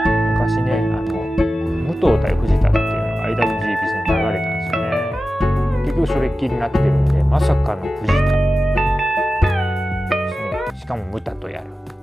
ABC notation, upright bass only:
X:1
M:4/4
L:1/16
Q:"Swing" 1/4=90
K:A
V:1 name="Upright bass" clef=bass
A,,,8 E,,4 C,,, E,,, F,,, G,,, | A,,,8 E,,8 | F,,,8 C,,8 | F,,,8 F,,8 |]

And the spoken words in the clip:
昔ねあの 武藤対藤田っていうのが IWGP 戦流れたんですよね。結局それっきりになってるんでまさかの藤田。ですね。しかもムタとやる。